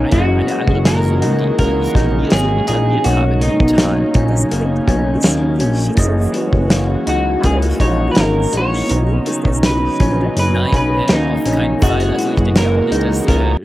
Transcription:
0.00 0.48 D#3 medium
0.00 0.51 A#3 medium
0.00 0.12 B3 medium
0.00 1.22 C#4 medium
0.00 0.12 D#4 soft
0.00 0.12 A#4 soft
0.00 0.13 D#5 medium
0.09 0.42 F#1 loud
0.09 3.05 F#2 medium
0.09 3.02 E3 medium
0.09 3.02 G#3 medium
0.09 2.99 A#3 medium
0.09 13.57 C#4 medium
0.09 3.00 E4 medium
0.09 3.02 F#4 medium
0.09 0.88 F#4 loud
0.09 3.01 G#4 medium
0.09 kick loud
0.09 closed hi-hat loud
0.14 3.02 D#5 medium
0.48 3.12 E3 medium
0.48 closed hi-hat medium
0.67 1.24 F#1 medium
0.67 kick loud
0.85 1.59 A#3 medium
0.85 1.58 A#4 loud
0.85 snare loud
0.85 closed hi-hat loud
1.22 1.51 C#2 medium
1.22 1.95 D#4 medium
1.22 closed hi-hat medium
1.59 1.88 C#2 medium
1.59 2.31 A#3 medium
1.59 2.32 A#4 loud
1.59 kick medium
1.59 closed hi-hat medium
1.95 2.24 A#1 medium
1.95 2.67 D#4 medium
1.95 kick medium
1.95 snare soft
1.95 closed hi-hat medium
2.30 2.61 G#1 loud
2.30 3.78 A#3 medium
2.30 2.67 G#4 loud
2.30 snare loud
2.30 closed hi-hat medium
2.68 2.98 A#1 medium
2.68 4.14 D#4 medium
2.68 3.06 G#4 loud
2.68 closed hi-hat medium
3.02 3.49 B1 loud
3.02 5.94 C#3 medium
3.02 5.95 F#3 medium
3.02 5.92 B3 medium
3.02 5.93 D#4 medium
3.02 5.95 D#4 medium
3.02 3.42 F#4 loud
3.02 5.94 A#4 medium
3.02 closed hi-hat loud
3.07 5.95 C#5 medium
3.41 6.33 D#3 medium
3.41 4.47 D#4 medium
3.41 closed hi-hat medium
3.60 4.04 B1 medium
3.60 kick medium
3.78 4.51 A#3 medium
3.78 snare loud
3.78 closed hi-hat loud
4.14 4.44 A#1 medium
4.14 4.87 C#4 medium
4.14 kick loud
4.14 closed hi-hat medium
4.51 4.81 F#1 medium
4.51 5.24 A#3 medium
4.51 closed hi-hat medium
4.87 5.17 B1 loud
4.87 5.60 C#4 medium
4.87 kick medium
4.87 closed hi-hat medium
5.23 5.62 D#2 loud
5.23 6.36 A#3 medium
5.23 snare loud
5.23 closed hi-hat medium
5.60 5.90 A#1 loud
5.60 7.07 C#4 medium
5.60 closed hi-hat medium
5.94 6.27 F#1 loud
5.94 8.90 F#2 medium
5.94 8.87 E3 medium
5.94 8.87 G#3 medium
5.94 8.84 A#3 medium
5.94 8.85 E4 medium
5.94 8.87 F#4 loud
5.94 8.86 G#4 medium
5.94 kick loud
5.94 closed hi-hat medium
5.99 8.87 D#5 medium
6.33 8.97 E3 medium
6.33 closed hi-hat medium
6.53 6.96 F#1 loud
6.53 kick loud
6.70 7.44 A#3 medium
6.70 snare loud
6.70 closed hi-hat loud
7.07 7.36 C#2 medium
7.07 7.80 D#4 medium
7.07 7.42 F#4 medium
7.07 closed hi-hat medium
7.44 7.73 C#2 medium
7.44 8.17 A#3 medium
7.44 7.55 G#4 medium
7.44 kick medium
7.44 closed hi-hat medium
7.62 closed hi-hat medium
7.80 8.09 A#1 medium
7.80 8.54 D#4 medium
7.80 8.11 C#5 medium
7.80 kick medium
7.80 closed hi-hat medium
8.11 8.18 B4 medium
8.11 closed hi-hat medium
8.16 8.47 G#1 loud
8.16 11.08 A#3 medium
8.16 8.52 A#4 loud
8.16 snare loud
8.53 8.82 A#1 medium
8.53 10.00 D#4 medium
8.53 closed hi-hat medium
8.57 9.65 C#5 loud
8.87 9.19 B1 loud
8.87 11.79 C#3 medium
8.87 11.79 F#3 medium
8.87 11.77 B3 medium
8.87 11.79 D#4 loud
8.87 11.78 D#4 medium
8.87 11.79 A#5 medium
8.87 closed hi-hat medium
8.92 8.97 C5 medium
8.99 11.83 C#5 medium
9.26 12.18 D#3 medium
9.26 closed hi-hat medium
9.45 9.89 B1 loud
9.45 kick medium
9.63 10.38 B4 loud
9.63 snare loud
9.63 closed hi-hat loud
10.00 10.29 A#1 medium
10.00 10.73 C#4 medium
10.00 kick loud
10.00 closed hi-hat medium
10.36 10.66 F#1 loud
10.36 10.75 B4 medium
10.36 closed hi-hat medium
10.73 11.02 B1 medium
10.73 11.45 C#4 medium
10.73 11.12 B4 medium
10.73 kick medium
10.73 closed hi-hat medium
11.08 11.39 D#2 medium
11.08 12.21 A#3 medium
11.08 snare loud
11.08 closed hi-hat medium
11.12 11.86 D#4 loud
11.45 11.75 A#1 medium
11.45 12.91 C#4 medium
11.45 closed hi-hat medium
11.79 13.57 E3 medium
11.79 13.57 G#3 medium
11.79 13.57 A#3 medium
11.79 13.57 E4 medium
11.79 13.57 F#4 medium
11.79 13.57 G#4 medium
11.79 kick loud
11.79 closed hi-hat loud
11.83 12.12 F#1 loud
11.83 13.57 F#2 medium
11.83 12.57 F#4 loud
11.83 13.57 D#5 medium
12.00 closed hi-hat medium
12.18 13.57 E3 medium
12.18 closed hi-hat medium
12.37 12.81 F#1 medium
12.37 kick medium
12.56 13.28 A#3 medium
12.56 13.27 A#4 loud
12.56 snare loud
12.56 closed hi-hat loud
12.91 13.21 C#2 medium
12.91 13.57 D#4 medium
12.91 closed hi-hat medium
13.28 13.57 C#2 loud
13.28 13.57 A#3 medium
13.28 13.57 A#4 loud
13.28 kick medium
13.28 closed hi-hat medium

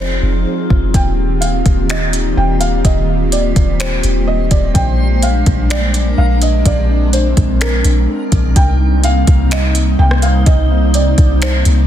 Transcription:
0.00 0.21 F1 loud
0.00 0.90 F3 medium
0.00 0.91 G#3 medium
0.00 4.71 C4 medium
0.00 0.90 D#4 medium
0.00 0.91 D#4 medium
0.00 0.91 F4 medium
0.00 4.71 F4 medium
0.00 0.90 G#4 medium
0.00 0.44 C5 medium
0.00 finger snap loud
0.23 0.46 F1 loud
0.70 0.93 F1 loud
0.70 kick loud
0.94 1.63 D#1 loud
0.94 4.71 D#3 medium
0.94 4.71 G3 medium
0.94 6.62 A#3 medium
0.94 4.71 D#4 medium
0.94 4.71 G4 medium
0.94 4.71 C5 medium
0.94 1.40 G5 medium
0.94 kick loud
0.94 closed hi-hat medium
1.41 1.86 F5 medium
1.41 closed hi-hat medium
1.66 2.34 D#1 loud
1.66 kick loud
1.66 closed hi-hat medium
1.90 2.34 D#5 medium
1.90 finger snap loud
1.90 closed hi-hat medium
2.13 closed hi-hat medium
2.37 2.83 D#1 loud
2.37 2.60 G5 medium
2.60 2.83 F5 medium
2.60 closed hi-hat medium
2.85 3.53 D#1 loud
2.85 3.30 D#5 medium
2.85 kick loud
2.85 closed hi-hat medium
3.32 3.77 D5 medium
3.32 closed hi-hat medium
3.56 4.02 D#1 loud
3.56 kick loud
3.56 closed hi-hat medium
3.80 4.25 C5 medium
3.80 finger snap loud
3.80 closed hi-hat medium
4.03 4.49 D#1 loud
4.03 closed hi-hat medium
4.27 4.50 D#5 medium
4.51 4.74 D#1 loud
4.51 4.74 D5 medium
4.51 kick medium
4.51 closed hi-hat medium
4.74 5.44 A#1 loud
4.74 8.52 G#3 medium
4.74 8.52 D4 medium
4.74 8.52 A#4 medium
4.74 5.19 G5 medium
4.74 kick loud
4.74 closed hi-hat medium
5.23 5.68 F5 medium
5.23 closed hi-hat medium
5.46 6.15 A#1 loud
5.46 kick loud
5.46 closed hi-hat medium
5.70 6.15 D5 medium
5.70 finger snap loud
5.70 closed hi-hat medium
5.94 closed hi-hat medium
6.18 6.64 A#1 loud
6.18 6.41 F5 medium
6.42 6.65 D#5 medium
6.42 closed hi-hat medium
6.66 7.34 A#1 loud
6.66 8.54 C4 medium
6.66 7.11 D5 medium
6.66 kick loud
6.66 closed hi-hat medium
7.13 7.58 C5 medium
7.13 closed hi-hat medium
7.37 7.83 A#1 loud
7.37 kick loud
7.37 closed hi-hat medium
7.61 8.06 A#4 medium
7.61 finger snap loud
7.61 closed hi-hat medium
7.84 8.08 A#1 loud
7.84 closed hi-hat medium
8.32 8.55 A#1 loud
8.32 kick loud
8.32 closed hi-hat medium
8.56 9.25 C2 loud
8.56 11.87 C3 medium
8.56 11.87 G3 medium
8.56 11.87 A#3 medium
8.56 10.45 C4 medium
8.56 11.87 D#4 medium
8.56 10.45 C5 loud
8.56 9.01 G5 loud
8.56 kick loud
8.56 closed hi-hat medium
9.04 9.49 F5 loud
9.04 closed hi-hat medium
9.27 9.96 C2 loud
9.27 kick loud
9.27 closed hi-hat medium
9.51 9.96 D#5 medium
9.51 finger snap loud
9.51 closed hi-hat medium
9.75 closed hi-hat medium
9.99 10.45 C2 loud
9.99 10.22 G5 loud
10.11 cross-stick medium
10.22 10.45 F5 medium
10.22 closed hi-hat medium
10.46 11.15 C2 loud
10.46 11.87 C4 medium
10.46 10.91 D#5 loud
10.46 11.87 D6 medium
10.46 kick loud
10.46 closed hi-hat medium
10.94 11.39 D5 medium
10.94 closed hi-hat medium
11.18 11.64 C2 loud
11.18 kick loud
11.18 closed hi-hat medium
11.42 11.87 C5 medium
11.42 finger snap loud
11.42 closed hi-hat medium
11.65 11.87 C2 loud
11.65 closed hi-hat medium

